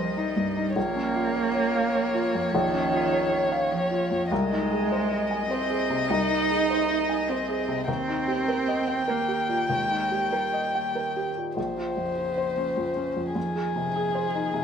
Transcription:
Already playing: felt piano C2 G2 D#4 C5 D#5, cello F3, violin D#5
0.16 cello G3, felt piano D#4
0.36 felt piano G2
0.56 felt piano D#4
0.76 felt piano A#1, cello A#3, violin C#5
0.96 felt piano C#4
1.16 felt piano F4
1.36 felt piano C#5
1.55 felt piano C#5
1.76 felt piano F5
1.95 felt piano C#5
2.15 felt piano F4
2.35 felt piano F2
2.53 felt piano A#1, cello D#3
2.74 felt piano C#4
2.94 felt piano F4
3.13 felt piano C#5
3.33 felt piano C#5
3.52 felt piano F5
3.71 cello F3, felt piano C#5
3.91 felt piano F4
4.11 felt piano F2
4.31 felt piano C2, cello G#3, violin D#5
4.52 felt piano D#4
4.71 felt piano G#4
4.92 felt piano C5
5.12 felt piano D#5
5.31 felt piano G#5
5.49 cello C4, felt piano C5
5.70 felt piano G#4
5.90 felt piano C3
6.09 felt piano C2, cello D#4
6.30 felt piano D#4
6.51 felt piano G#4
6.70 felt piano C5
6.90 felt piano D#5
7.09 felt piano G#5
7.28 cello C4, felt piano C5
7.49 felt piano G#4
7.68 felt piano C3
7.88 felt piano D#2, cello C4, violin G5
8.08 felt piano D#4
8.28 felt piano G4
8.48 felt piano A#4
8.68 felt piano D#5
8.88 felt piano G5
9.08 cello A#3, felt piano A#4
9.28 felt piano G4
9.49 felt piano A#2
9.70 felt piano D#2, cello G#3
9.90 felt piano D#4
10.11 felt piano G4
10.32 cello G3, felt piano A#4
10.53 felt piano D#5
10.75 felt piano G5
10.95 felt piano A#4
11.16 felt piano G4
11.37 felt piano A#2
11.56 felt piano A#1, cello C#3, violin C5
11.77 felt piano F4
11.97 felt piano F2
12.18 felt piano F4
12.38 felt piano C5
12.57 felt piano C#4
12.77 felt piano F2
12.97 felt piano C#4
13.16 felt piano F2
13.35 felt piano F2, cello D#3, violin G#4
13.55 felt piano G#4
13.76 felt piano C3
13.95 felt piano G#4
14.15 felt piano C5
14.34 felt piano D#4
14.54 felt piano C3

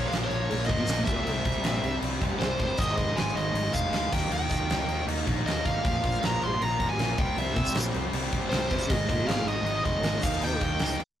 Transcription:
Already playing: overdriven electric guitar A#2 F3 A#3, analog synth pad A#3 F4 A#4
0.08 fingered electric bass A#1, overdriven electric guitar A#2, lead electric guitar F5
0.12 overdriven electric guitar F3 A#3, snare, crash
0.24 lead electric guitar C5 C#5
0.30 fingered electric bass A#1, overdriven electric guitar A#2 F3 A#3, crash
0.50 fingered electric bass A#1, overdriven electric guitar A#2 F3 A#3, crash
0.66 fingered electric bass G#1, overdriven electric guitar A#2 F3, lead electric guitar D#5, kick, crash
0.70 overdriven electric guitar A#3
0.88 fingered electric bass A#1, overdriven electric guitar A#2 F3 A#3, snare, crash
1.05 fingered electric bass C2, overdriven electric guitar C3 G3 C4, analog synth pad C4 G4, lead electric guitar E5, kick, crash
1.24 fingered electric bass C2, overdriven electric guitar C3 G3 C4, lead electric guitar E5, crash
1.45 fingered electric bass C2, overdriven electric guitar C3 G3 C4, kick, crash
1.63 fingered electric bass A#1, overdriven electric guitar C3 G3 C4, snare, crash
1.82 fingered electric bass C2, overdriven electric guitar C3 G3 C4, crash
2.01 fingered electric bass C2, overdriven electric guitar C3 G3 C4, crash
2.21 fingered electric bass G1, overdriven electric guitar C3 G3 C4, kick, crash
2.40 fingered electric bass C2, overdriven electric guitar C3 G3 C4, lead electric guitar C5, snare, crash
2.59 fingered electric bass G1, overdriven electric guitar C3 G3 C4, lead electric guitar C5, kick, crash
2.78 fingered electric bass G#1, overdriven electric guitar G#2 D#3 G#3, analog synth pad G#3 D#4 A#4, lead electric guitar D#5, kick, crash
2.96 fingered electric bass G#1, overdriven electric guitar G#2 D#3 G#3, lead electric guitar D#5, kick, crash
3.16 fingered electric bass G#1, overdriven electric guitar G#2 D#3 G#3, lead electric guitar G#5, snare, crash
3.35 fingered electric bass G#1, overdriven electric guitar G#2 D#3 G#3, lead electric guitar D#5, crash
3.54 fingered electric bass G#1, overdriven electric guitar G#2 D#3 G#3, crash
3.73 fingered electric bass F1, overdriven electric guitar G#2 D#3 G#3, lead electric guitar F5, kick, crash
3.91 fingered electric bass D2, overdriven electric guitar G#2 D#3 G#3, snare, crash
4.11 fingered electric bass D#2, overdriven electric guitar D#3 A#3 D#4, analog synth pad D#4 F5, lead electric guitar G5, kick, crash
4.30 fingered electric bass D#2, overdriven electric guitar D#3 A#3 D#4, lead electric guitar G5, crash
4.50 fingered electric bass D#2, overdriven electric guitar D#3 A#3 D#4, kick, crash
4.68 fingered electric bass C#2, overdriven electric guitar D#3 A#3 D#4, snare, crash
4.87 fingered electric bass D#2, overdriven electric guitar D#3 A#3 D#4, crash
5.06 fingered electric bass D#2, overdriven electric guitar D#3 A#3 D#4, crash
5.27 fingered electric bass A#1, overdriven electric guitar D#3 A#3 D#4, kick, crash
5.45 fingered electric bass D#2, overdriven electric guitar D#3 A#3 D#4, lead electric guitar D#5, snare, crash
5.65 fingered electric bass G#1, overdriven electric guitar D#3 A#3 D#4, lead electric guitar F5, kick, crash
5.82 fingered electric bass A#1, overdriven electric guitar A#2 F3 A#3, analog synth pad A#3 F4 C5, kick, crash
6.02 fingered electric bass A#1, overdriven electric guitar A#2 F3 A#3, kick, crash
6.21 fingered electric bass A#1, overdriven electric guitar A#2 F3 A#3, snare, crash
6.25 lead electric guitar A#5
6.40 fingered electric bass A#1, overdriven electric guitar A#2 F3 A#3, lead electric guitar C6, crash
6.59 fingered electric bass A#1, overdriven electric guitar A#2 F3 A#3, lead electric guitar A#5, crash
6.78 fingered electric bass G#1, overdriven electric guitar A#2 F3 A#3, kick, crash
6.89 lead electric guitar G#5
6.98 fingered electric bass A#1, overdriven electric guitar A#2 F3 A#3, snare, crash
7.18 fingered electric bass C2, overdriven electric guitar C3 G3 C4, analog synth pad C4 G4 C5, lead electric guitar G5, kick, crash
7.36 fingered electric bass C2, overdriven electric guitar C3 G3 C4, lead electric guitar E5, crash
7.55 fingered electric bass C2, overdriven electric guitar C3 G3 C4, kick, crash
7.75 fingered electric bass A#1, overdriven electric guitar C3 G3 C4, snare, crash
7.94 fingered electric bass C2, overdriven electric guitar C3 G3 C4, crash
8.13 fingered electric bass C2, overdriven electric guitar C3 G3 C4, crash
8.32 fingered electric bass G1, overdriven electric guitar C3 G3 C4, kick, crash
8.50 fingered electric bass C2, overdriven electric guitar C3 G3 C4, lead electric guitar C5, snare, crash
8.69 fingered electric bass G1, overdriven electric guitar C3 G3 C4, lead electric guitar C5, kick, crash
8.88 fingered electric bass G#1, overdriven electric guitar G#2 D#3 G#3, analog synth pad G#3 D#4 A#4, lead electric guitar D#5, kick, crash
9.08 fingered electric bass G#1, overdriven electric guitar G#2 D#3 G#3, lead electric guitar D#5, kick, crash
9.26 fingered electric bass G#1, overdriven electric guitar G#2 D#3 G#3, lead electric guitar F5, snare, crash
9.44 fingered electric bass G#1, overdriven electric guitar G#2 D#3 G#3, lead electric guitar D#5, crash
9.62 fingered electric bass G#1, overdriven electric guitar G#2 D#3 G#3, crash
9.83 fingered electric bass F1, overdriven electric guitar G#2 D#3 G#3, lead electric guitar D#5, kick, crash
10.02 fingered electric bass G#1, overdriven electric guitar G#2 D#3 G#3, snare, crash
10.22 fingered electric bass D#2, overdriven electric guitar D#3 A#3 D#4, lead electric guitar F5, analog synth pad F5, kick, crash
10.42 fingered electric bass D#2, overdriven electric guitar D#3 A#3 D#4, lead electric guitar G5, crash
10.60 fingered electric bass D#2, overdriven electric guitar D#3 A#3 D#4, kick, crash
10.79 fingered electric bass C#2, overdriven electric guitar D#3 A#3 D#4, snare, crash
10.98 fingered electric bass D#2, overdriven electric guitar D#3 A#3 D#4, crash

